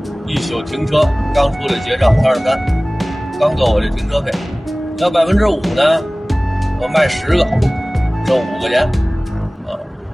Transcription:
Already playing: E3 D#4
0.04 G#3, shaker
0.36 E3, snare, closed hi-hat
0.69 G#4, closed hi-hat, shaker
1.02 F#1 F#2 A5, kick, closed hi-hat
1.35 closed hi-hat, shaker
1.52 F#5
1.68 snare, closed hi-hat
2.00 A3 E5, kick, shaker
2.34 F#2 F#5, closed hi-hat
2.67 A1 E3, kick, shaker
2.84 A5
3.00 F#2, snare, closed hi-hat
3.33 F#4, shaker
3.51 D#1
3.66 E1 E3, kick, closed hi-hat
3.98 G#1, closed hi-hat, shaker
4.32 snare, closed hi-hat
4.65 D#4, shaker
4.98 E3, closed hi-hat
5.31 G#3, kick, shaker
5.64 E3, snare, closed hi-hat
5.96 G#4, shaker
6.29 F#1 F#2 A5, kick, closed hi-hat
6.62 closed hi-hat, shaker
6.81 F#5
6.96 snare, closed hi-hat
7.28 A3 E5, kick, shaker
7.62 F#2 F#5, closed hi-hat
7.95 A1 E3, kick, shaker
8.11 A5
8.27 F#2, snare, closed hi-hat
8.60 F#4, shaker
8.79 D#1
8.93 E1 E3, kick, closed hi-hat
9.26 G#1, shaker

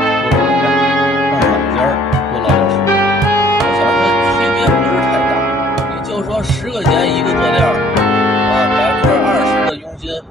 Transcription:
Already playing: A1 A2 C4 D#4 F4 A4 C5 D#5
0.00 A4
0.31 F1 F2 C#4 F4 G#4 A#4 C5, cajon bass
0.35 G#4
0.40 C#5
0.67 cajon slap
1.04 cajon slap
1.39 D2 D3 A3 D#4 E4 C5, cajon slap
1.47 F#4
1.76 A5, cajon slap
2.13 F#5, cajon bass
2.47 G1 G2 C#4 F4 G5, cajon bass
2.52 A#4 C#5
2.85 G4, cajon slap
3.22 G#4, cajon bass
3.60 C#4 F4 A#4, cajon slap
3.94 cajon slap
4.31 A#4, cajon slap
4.64 C2 C3 C#4 E4 G#4, cajon bass
4.68 C#4 E4 A#4 C5
5.03 cajon slap
5.40 cajon slap
5.78 cajon slap
6.13 cajon slap
6.49 cajon bass
6.84 F1 F2 D#4 F4 G4 G#4 A#4, cajon bass
7.22 G#3 A#3 F4, cajon slap
7.58 cajon bass
7.93 G#1 G#2 G#3 C4 D#4 F#4 A4 C5, cajon slap
8.31 cajon slap
8.68 A4, cajon slap
9.02 C#2 C#3 G#3 C4 D#4 F4 G4 C5, cajon bass
9.40 cajon slap

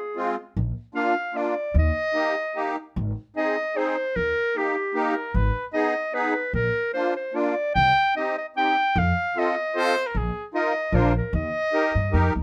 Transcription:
Already playing: G#4
0.16 G#3 C4 F4
0.57 A#1
0.95 A#3 D4 F4 F5
1.34 A#3 D4 F4 D5
1.74 D#2
1.78 D#5
2.14 A#3 D#4 G4
2.56 A#3 D#4 G4
2.96 G#1
3.36 C4 D#4 G#4 D#5
3.76 C4 D#4 G#4 C5
4.16 D#2 A#4
4.56 A#3 D#4 G4
4.95 A#3 D#4 G4 A#4
5.34 G#1 B4
5.73 B3 D#4 G#4 D#5
6.14 B3 D#4 G#4 B4
6.53 A#1 A#4
6.93 A#3 D4 F4 C5
7.16 C5
7.34 A#3 D4 F4 D5
7.75 C2 G5
8.16 C4 D#4 G4 D#5
8.38 D#5
8.56 C4 D#4 G4 G5
8.96 F2 F5
9.36 C4 F4 A4 D#5
9.76 C4 F4 A4 C5
10.07 A#4
10.15 A#1 G#4
10.54 D#4 F4 A#4 D#5
10.92 A#1 D4 F4 A#4 C5
11.17 A#4
11.33 D#2 D#5
11.73 D#4 G4 A#4
11.95 G2
12.12 F2 D#4 G4 A#4
12.36 D#2

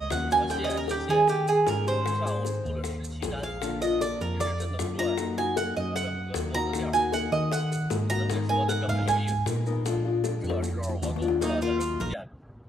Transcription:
Already playing: D#5
0.10 D#2 F#3 A#3 C#4 F#4 F#5, high bongo, low bongo, maracas
0.31 F#3 A#3 C#4 F#4 G#5, maracas
0.50 D#3 G3 C#4 G4 G5, high bongo, maracas
0.64 D#5
0.69 G3 C#4 G4, high bongo, maracas
0.77 A#4
0.88 D#3 G3 C#4 G4, high bongo, maracas
1.08 D#3 G#4, high bongo, maracas
1.28 G4, muted nylon-string guitar stroke, high bongo, maracas
1.47 G#4, high bongo, maracas
1.67 G#2 D#3 G3 C#4 G4 A#4, high bongo, low bongo, maracas
1.87 G3 C#4 G4 C5, maracas
2.06 D#3 G#3 C4 G#4, high bongo, maracas
2.25 G#3 C4 G#4, maracas
2.45 D#3 G#3 C4 G#4, high bongo, maracas
2.65 D#2, maracas
2.83 muted nylon-string guitar stroke, high bongo, maracas
3.04 maracas
3.22 A#1 D#3 G#3 C4 G#4, high bongo, low bongo, maracas
3.43 G#3 C4 G#4 F5, maracas
3.62 D3 A#3 D4 F4, high bongo, maracas
3.81 A#3 D4 F4 D#5, high bongo, maracas
4.01 D3 A#3 D4 F4 D5, high bongo, maracas
4.21 F2 A#4, high bongo, maracas
4.40 D5, muted nylon-string guitar stroke, high bongo, maracas
4.60 high bongo, maracas
4.79 F#2 D3 A#3 D4 F4, high bongo, low bongo, maracas
4.98 A#3 D4 F4 A#5, maracas
5.18 F#3 A#3 D#4 F#4, high bongo, maracas
5.37 A#3 D#4 F#4 G#5
5.56 F#3 A#3 D#4 F#4 F#5, high bongo, maracas
5.77 F#2 D#5, maracas
5.96 F#5, muted nylon-string guitar stroke, high bongo, maracas
6.34 D#2 F#3 A#3 D#4 F#4, high bongo, low bongo, maracas
6.54 A#3 D#4 F#4 A#5, maracas
6.73 D#3 A#3 D#4 F#4, high bongo, maracas
6.93 A#3 D#4 F#4 G#5, high bongo, maracas
7.12 D#3 A#3 D#4 F#4 F#5, high bongo, maracas
7.32 D#3 D#5, high bongo, maracas
7.52 F#5, muted nylon-string guitar stroke, high bongo, maracas
7.72 high bongo, maracas
7.90 G#2 D#3 A#3 D#4 F#4, high bongo, low bongo, maracas
8.10 A#3 D#4 F#4 A#5, maracas
8.30 D#3 G#3 B3 D#4 A#4, high bongo, maracas
8.49 G#3 B3 D#4 A#4 G#5
8.69 G#3 B3 D#4 A#4 F#5, high bongo, maracas
8.88 G#2 F5, maracas
9.08 G#5, muted nylon-string guitar stroke, high bongo, maracas
9.28 maracas
9.46 A#2 G#3 B3 D#4 A#4, high bongo, low bongo, maracas
9.66 G#3 B3 D#4 A#4, maracas
9.85 F3 G#3 D4 F4, high bongo, maracas
10.05 G#3 D4 F4, high bongo
10.24 F3 G#3 D4 F4, high bongo, maracas
10.43 F2, maracas
10.50 high bongo
10.62 muted nylon-string guitar stroke, low bongo, maracas
10.83 maracas
10.89 low bongo
11.02 D#2 F3 G#3 D4 F4, low bongo, maracas
11.16 low bongo
11.22 G#3 D4 F4, maracas
11.28 low bongo
11.40 D#3 F#3 A#3 D#4 F4, cowbell, maracas
11.61 F#3 A#3 F4, maracas
11.81 D#3 F#3 A#3 F4, cowbell, maracas
12.00 A#1 A#4, cowbell, maracas

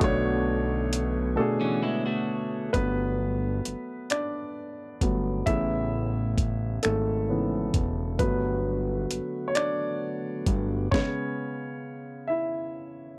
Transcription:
Already playing: D3 A3 B3 A4 F5
0.00 B1 B2 A3 D4 F#4 C#5, kick, closed hi-hat
0.93 closed hi-hat
1.36 B2 A3 D4 A4
1.41 G#4
1.61 E3 C#4
1.83 G#3 E4
2.06 A3 F#4
2.73 G1 F#3 A3 B3 B4, kick, closed hi-hat
3.65 G1, closed hi-hat
4.10 D4 D5, finger snap, closed hi-hat
5.01 G1 F#3 A3 B3, kick, closed hi-hat
5.46 A1 C#3 B3 E4 G#4 E5, kick, closed hi-hat
6.38 kick, closed hi-hat
6.83 G#1 A3 A4, finger snap, closed hi-hat
7.29 C#3 E3 B3
7.74 E1, kick, closed hi-hat
8.18 G1 D3 F#3 A3 B3 F#4 B4, kick, closed hi-hat
9.11 G1, closed hi-hat
9.48 C#5
9.55 D4 D5, finger snap, closed hi-hat
10.46 G1, kick, closed hi-hat
10.91 C#3 G#3 B3 C#4 C#5, kick, snare
12.28 E4 E5

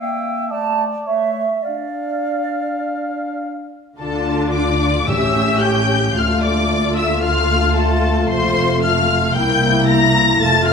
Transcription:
Already playing: A#3 E5 G5
0.50 A3 D5 A5
1.06 A3 C#5 E5
1.64 D4 D5 F5
4.00 D2 D3 D4 F4 A4 A5
4.54 D5 D6
5.08 A1 A2 C#4 G4 E5 E6
5.61 G5 G6
6.14 D2 A3 F4 F5 F6
6.42 D5 D6
6.97 E5 E6
7.24 F5 F6
7.77 A4 A5
8.30 F1 F2 C5 C6
8.83 F5 F6
9.35 C2 A#3 E4 G5 G6
9.88 A#5 A#6
10.41 F1 F2 A3 F4 A5 A6
10.68 F5 F6

